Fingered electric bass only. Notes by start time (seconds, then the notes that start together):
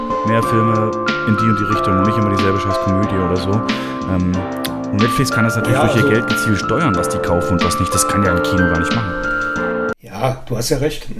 0.42 D2
0.92 A2
1.07 D2
1.39 E2
1.73 A1
2.05 C2
3.03 C2
3.54 G2
3.68 C2
4.01 D2
4.34 G1
4.66 A1
5.17 A#1
5.31 F1
5.49 G1
5.64 F1
6.14 C2
6.29 F1
6.62 A1
6.94 C2
7.27 D2
8.25 A#1
8.75 F2
8.90 F2
9.23 A2
9.56 F2
9.88 G2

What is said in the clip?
mehr Filme in die und die Richtung und nicht immer dieselbe scheiß Komödie oder so. Ähm, und Netflix kann das natürlich ja, durch also, ihr Geld gezielt steuern, was die kaufen und was nicht. Das kann ja ein Kino gar nicht machen. Ja, du hast ja recht.